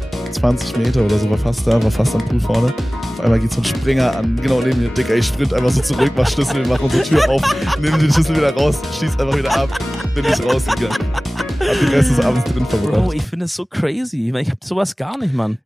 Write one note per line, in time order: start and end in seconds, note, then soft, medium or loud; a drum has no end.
0.01 0.19 F#4 medium
0.01 0.19 A#4 medium
0.01 0.19 C#5 medium
0.01 0.20 D#5 loud
0.01 closed hi-hat medium
0.12 0.31 A#1 medium
0.12 0.25 F#3 medium
0.12 0.25 C#4 medium
0.12 0.25 D#4 medium
0.12 0.25 F4 medium
0.12 0.25 A#4 medium
0.12 open hi-hat loud
0.26 finger snap medium
0.26 closed hi-hat medium
0.36 0.55 D#2 loud
0.36 muted clean electric guitar stroke medium
0.36 kick loud
0.50 0.95 F#3 medium
0.50 0.95 C#4 medium
0.50 0.95 D#4 medium
0.50 0.96 A#4 medium
0.50 muted clean electric guitar stroke soft
0.50 closed hi-hat medium
0.61 0.71 A#1 loud
0.61 finger snap medium
0.61 open hi-hat loud
0.74 0.92 F#4 loud
0.74 0.92 A#4 medium
0.74 0.92 C#5 medium
0.74 0.92 D#5 loud
0.74 closed hi-hat medium
0.85 1.03 D#2 medium
0.85 kick loud
0.85 snare loud
0.98 1.31 G#3 loud
0.98 1.31 B3 medium
0.98 1.31 D#4 medium
0.98 1.31 F4 medium
0.98 1.31 A#4 loud
0.98 closed hi-hat soft
1.09 1.19 D#2 medium
1.09 1.77 F4 loud
1.09 1.78 A#4 medium
1.09 1.78 B4 medium
1.09 1.78 D#5 loud
1.09 open hi-hat loud
1.23 closed hi-hat medium
1.33 1.43 D#2 loud
1.33 1.46 G#3 medium
1.33 1.46 B3 medium
1.33 1.46 D#4 medium
1.33 1.46 F4 medium
1.33 1.46 A#4 loud
1.33 kick loud
1.47 muted slap bass stroke soft
1.47 closed hi-hat soft
1.58 1.76 A#1 loud
1.58 kick medium
1.58 open hi-hat loud
1.71 1.81 G#3 medium
1.71 1.81 B3 medium
1.71 1.81 D#4 medium
1.71 1.81 F4 medium
1.71 1.81 B4 loud
1.71 finger snap medium
1.71 closed hi-hat medium
1.81 2.00 D#2 medium
1.81 kick loud
1.81 snare loud
1.95 2.12 F4 medium
1.95 2.13 A#4 medium
1.95 2.13 B4 medium
1.95 2.13 D#5 loud
1.95 closed hi-hat medium
2.06 2.24 A#1 medium
2.06 2.18 G#3 medium
2.06 2.19 B3 medium
2.06 2.19 D#4 medium
2.06 2.19 F4 medium
2.06 2.19 A#4 medium
2.06 snare medium
2.06 open hi-hat loud
2.20 finger snap medium
2.20 closed hi-hat medium
2.29 2.49 D#2 loud
2.29 muted clean electric guitar stroke medium
2.29 kick loud
2.43 2.89 G#3 medium
2.43 2.89 B3 medium
2.43 2.89 D#4 medium
2.43 2.89 F4 medium
2.43 2.89 A#5 loud
2.43 muted clean electric guitar stroke soft
2.43 closed hi-hat medium
2.54 2.64 A#1 loud
2.54 finger snap medium
2.54 open hi-hat loud
2.67 2.85 F4 loud
2.67 2.85 A#4 medium
2.67 2.86 B4 medium
2.67 2.86 D#5 loud
2.67 closed hi-hat medium
2.78 2.97 D#2 medium
2.78 kick loud
2.78 snare loud
2.92 3.24 G#3 medium
2.92 3.24 B3 medium
2.92 3.24 D#4 medium
2.92 3.25 F4 medium
2.92 3.25 A#5 loud
2.92 closed hi-hat soft
3.02 3.13 A#1 medium
3.02 muted clean electric guitar stroke soft
3.02 open hi-hat loud
3.17 closed hi-hat medium
3.26 3.37 D#2 loud
3.26 3.39 F#3 medium
3.26 3.40 C#4 medium
3.26 3.40 D#4 medium
3.26 3.40 F4 medium
3.26 3.58 F#4 loud
3.26 3.58 A#4 loud
3.26 3.40 A#4 loud
3.26 3.58 C#5 loud
3.26 3.58 D#5 loud
3.26 kick loud
3.41 closed hi-hat soft
3.51 3.70 A#1 loud
3.51 open hi-hat loud
3.64 3.74 F#3 medium
3.64 3.75 C#4 medium
3.64 3.75 D#4 medium
3.64 3.75 F4 medium
3.64 3.75 C#5 loud
3.64 finger snap medium
3.64 closed hi-hat medium
3.75 3.94 D#2 medium
3.75 kick loud
3.75 snare loud
3.88 4.06 F#4 medium
3.88 4.06 A#4 medium
3.88 4.07 C#5 medium
3.88 4.07 D#5 loud
3.88 closed hi-hat medium
3.99 4.18 A#1 medium
3.99 4.12 F#3 medium
3.99 4.12 C#4 medium
3.99 4.12 D#4 medium
3.99 4.12 F4 medium
3.99 4.12 A#4 medium
3.99 open hi-hat loud
4.13 finger snap medium
4.13 closed hi-hat medium
4.23 4.42 D#2 medium
4.23 muted clean electric guitar stroke medium
4.23 kick loud
4.36 4.82 F#3 medium
4.36 4.82 C#4 medium
4.36 4.83 D#4 medium
4.36 4.83 A#4 loud
4.36 muted clean electric guitar stroke soft
4.36 closed hi-hat medium
4.48 4.58 A#1 loud
4.48 finger snap medium
4.48 open hi-hat loud
4.60 4.78 F#4 medium
4.60 4.79 A#4 medium
4.60 4.79 C#5 medium
4.60 4.79 D#5 loud
4.60 closed hi-hat medium
4.72 4.90 D#2 medium
4.72 kick loud
4.72 snare loud
4.86 5.18 G#3 medium
4.86 5.18 B3 medium
4.86 5.18 D#4 medium
4.86 5.18 F4 medium
4.86 5.18 A#4 loud
4.86 closed hi-hat soft
4.95 5.06 D#2 medium
4.95 5.64 F4 loud
4.95 5.64 A#4 medium
4.95 5.65 B4 medium
4.95 5.65 D#5 loud
4.95 open hi-hat loud
5.10 closed hi-hat medium
5.20 5.30 D#2 loud
5.20 5.33 G#3 medium
5.20 5.33 B3 medium
5.20 5.33 D#4 medium
5.20 5.33 F4 medium
5.20 5.33 A#4 loud
5.20 kick loud
5.34 muted slap bass stroke soft
5.34 closed hi-hat soft
5.45 5.63 A#1 loud
5.45 kick medium
5.45 open hi-hat loud
5.58 5.68 G#3 medium
5.58 5.68 B3 medium
5.58 5.68 D#4 medium
5.58 5.68 F4 medium
5.58 5.68 B4 loud
5.58 finger snap medium
5.58 closed hi-hat medium
5.68 5.87 D#2 medium
5.68 kick loud
5.68 snare loud
5.82 6.00 F4 medium
5.82 6.00 A#4 medium
5.82 6.00 B4 medium
5.82 6.00 C#5 loud
5.82 closed hi-hat medium
5.93 6.11 A#1 medium
5.93 6.06 G#3 medium
5.93 6.06 B3 medium
5.93 6.06 D#4 medium
5.93 6.06 F4 medium
5.93 6.06 A#4 loud
5.93 snare medium
5.93 open hi-hat loud
6.06 finger snap medium
6.06 closed hi-hat medium
6.16 6.36 D#2 loud
6.16 muted clean electric guitar stroke loud
6.16 kick loud
6.16 reverse cymbal medium
6.30 6.39 G#3 medium
6.30 6.39 B3 medium
6.30 6.39 D#4 medium
6.30 6.39 F4 medium
6.30 6.39 A#4 medium
6.30 muted clean electric guitar stroke soft
6.30 closed hi-hat medium
6.41 6.51 A#1 loud
6.41 6.76 G#3 medium
6.41 6.76 B3 medium
6.41 6.76 D#4 medium
6.41 6.76 F4 medium
6.41 6.76 A#5 medium
6.41 finger snap medium
6.41 open hi-hat loud
6.54 6.72 F4 medium
6.54 6.72 A#4 medium
6.54 6.73 B4 medium
6.54 6.73 C#5 loud
6.54 closed hi-hat medium
6.65 6.84 D#2 medium
6.65 kick loud
6.65 snare loud
6.79 7.11 G#3 loud
6.79 7.11 B3 medium
6.79 7.11 D#4 medium
6.79 7.12 F4 medium
6.79 7.12 A#5 loud
6.79 closed hi-hat soft
6.89 7.00 A#1 medium
6.89 muted clean electric guitar stroke soft
6.89 open hi-hat loud
7.03 closed hi-hat medium
7.13 7.24 D#2 loud
7.13 7.27 F#3 medium
7.13 7.27 C#4 medium
7.13 7.27 D#4 medium
7.13 7.27 F4 medium
7.13 7.45 F#4 loud
7.13 7.45 A#4 loud
7.13 7.27 A#4 medium
7.13 7.45 C#5 loud
7.13 7.45 D#5 loud
7.13 kick loud
7.27 closed hi-hat soft
7.38 7.57 A#1 loud
7.38 open hi-hat loud
7.51 7.61 F#3 medium
7.51 7.62 C#4 medium
7.51 7.62 D#4 medium
7.51 7.62 F4 medium
7.51 7.62 C#5 loud
7.51 finger snap medium
7.51 closed hi-hat medium
7.62 7.81 D#2 medium
7.62 kick loud
7.62 snare loud
7.75 7.93 F#4 medium
7.75 7.93 A#4 medium
7.75 7.94 C#5 medium
7.75 7.94 D#5 loud
7.75 closed hi-hat medium
7.86 8.05 A#1 medium
7.86 7.99 F#3 medium
7.86 7.99 C#4 medium
7.86 7.99 D#4 medium
7.86 7.99 F4 medium
7.86 8.00 A#4 medium
7.86 open hi-hat loud
8.00 finger snap medium
8.00 closed hi-hat medium
8.10 8.29 D#2 medium
8.10 muted clean electric guitar stroke medium
8.10 kick loud
8.24 8.70 F#3 medium
8.24 8.70 C#4 medium
8.24 8.70 D#4 medium
8.24 8.70 A#4 medium
8.24 8.70 F5 medium
8.24 muted clean electric guitar stroke soft
8.24 closed hi-hat medium
8.35 8.45 A#1 loud
8.35 finger snap medium
8.35 open hi-hat loud
8.48 8.66 F#4 medium
8.48 8.66 A#4 medium
8.48 8.66 C#5 medium
8.48 8.67 D#5 loud
8.48 closed hi-hat medium
8.59 8.78 D#2 medium
8.59 kick loud
8.59 snare loud
8.73 9.05 G#3 medium
8.73 9.05 B3 medium
8.73 9.05 D#4 medium
8.73 9.05 F4 medium
8.73 9.05 A#4 loud
8.73 closed hi-hat soft
8.83 8.93 D#2 medium
8.83 9.51 F4 loud
8.83 9.52 A#4 medium
8.83 9.52 B4 medium
8.83 9.52 D#5 loud
8.83 open hi-hat loud
8.97 closed hi-hat medium
9.07 9.17 D#2 loud
9.07 9.20 G#3 medium
9.07 9.20 B3 medium
9.07 9.20 D#4 medium
9.07 9.20 F4 medium
9.07 9.21 A#4 loud
9.07 kick loud
9.22 closed hi-hat soft
9.32 9.50 A#1 loud
9.32 kick medium
9.32 open hi-hat loud
9.45 9.55 G#3 medium
9.45 9.55 B3 medium
9.45 9.55 D#4 medium
9.45 9.55 F4 medium
9.45 9.56 B4 loud
9.45 9.64 C#5 medium
9.45 finger snap medium
9.45 closed hi-hat medium
9.56 9.74 D#2 medium
9.56 kick loud
9.56 snare loud
9.69 9.87 F4 medium
9.69 9.87 A#4 medium
9.69 9.87 B4 medium
9.69 9.87 F5 loud
9.69 closed hi-hat medium
9.80 9.99 A#1 medium
9.80 9.93 G#3 medium
9.80 9.93 B3 medium
9.80 9.93 D#4 medium
9.80 9.93 F4 medium
9.80 10.28 A#4 medium
9.80 9.93 A#4 medium
9.80 snare medium
9.80 open hi-hat loud
9.94 finger snap medium
9.94 closed hi-hat medium
10.03 10.23 D#2 medium
10.03 muted clean electric guitar stroke medium
10.03 kick loud
10.17 10.63 G#3 medium
10.17 10.63 B3 medium
10.17 10.63 D#4 medium
10.17 10.63 F4 medium
10.17 10.63 A#5 loud
10.17 muted clean electric guitar stroke soft
10.17 closed hi-hat medium
10.28 10.38 A#1 loud
10.28 finger snap medium
10.28 open hi-hat loud
10.41 10.59 F4 medium
10.41 10.59 A#4 medium
10.41 10.60 B4 medium
10.41 10.60 D#5 loud
10.41 closed hi-hat medium
10.52 10.71 D#2 medium
10.52 kick loud
10.52 snare loud
10.66 10.98 G#3 medium
10.66 10.98 B3 medium
10.66 10.98 D#4 medium
10.66 10.99 F4 medium
10.66 10.99 A#5 loud
10.66 closed hi-hat soft
10.76 10.87 A#1 medium
10.76 muted clean electric guitar stroke soft
10.76 open hi-hat loud
10.91 closed hi-hat medium
11.00 11.11 D#2 loud
11.00 11.14 F#3 medium
11.00 11.14 C#4 medium
11.00 11.14 D#4 medium
11.00 11.14 F4 medium
11.00 11.32 F#4 loud
11.00 11.32 A#4 loud
11.00 11.14 A#4 loud
11.00 11.32 C#5 loud
11.00 11.32 D#5 loud
11.00 kick loud
11.15 closed hi-hat soft
11.25 11.44 A#1 loud
11.25 open hi-hat loud
11.38 11.48 F#3 medium
11.38 11.49 C#4 medium
11.38 11.49 D#4 medium
11.38 11.49 F4 medium
11.38 11.49 C#5 loud
11.38 finger snap medium
11.38 closed hi-hat medium
11.49 11.68 D#2 medium
11.49 kick loud
11.49 snare loud
11.62 11.80 F#4 medium
11.62 11.80 A#4 medium
11.62 11.81 C#5 medium
11.62 11.81 D#5 loud
11.62 closed hi-hat medium
11.73 11.92 A#1 medium
11.73 11.86 F#3 medium
11.73 11.86 C#4 medium
11.73 11.86 D#4 medium
11.73 11.86 F4 medium
11.73 11.87 A#4 loud
11.73 open hi-hat loud
11.87 finger snap medium
11.87 closed hi-hat medium
11.97 12.16 D#2 loud
11.97 muted clean electric guitar stroke medium
11.97 kick loud
12.11 12.56 F#3 medium
12.11 12.57 C#4 medium
12.11 12.57 D#4 medium
12.11 12.57 A#4 loud
12.11 12.57 F5 medium
12.11 muted clean electric guitar stroke soft
12.11 closed hi-hat medium
12.22 12.32 A#1 loud
12.22 finger snap medium
12.22 open hi-hat loud
12.35 12.53 F#4 medium
12.35 12.53 A#4 medium
12.35 12.53 C#5 medium
12.35 12.53 F5 loud
12.35 closed hi-hat medium
12.46 12.65 D#2 medium
12.46 kick loud
12.46 snare loud
12.60 12.92 G#3 loud
12.60 12.92 B3 medium
12.60 12.92 D#4 medium
12.60 12.92 F4 medium
12.60 12.92 A#4 loud
12.60 closed hi-hat soft
12.70 12.80 D#2 medium
12.70 13.24 F4 loud
12.70 13.24 A#4 medium
12.70 13.24 B4 loud
12.70 13.24 D#5 loud
12.70 open hi-hat loud
12.84 closed hi-hat medium
12.94 13.05 D#2 loud
12.94 13.07 G#3 medium
12.94 13.07 B3 medium
12.94 13.07 D#4 medium
12.94 13.08 F4 medium
12.94 13.08 A#4 loud
12.94 kick loud
13.08 muted slap bass stroke soft
13.08 closed hi-hat soft
13.19 13.24 A#1 loud
13.19 kick medium
13.19 open hi-hat loud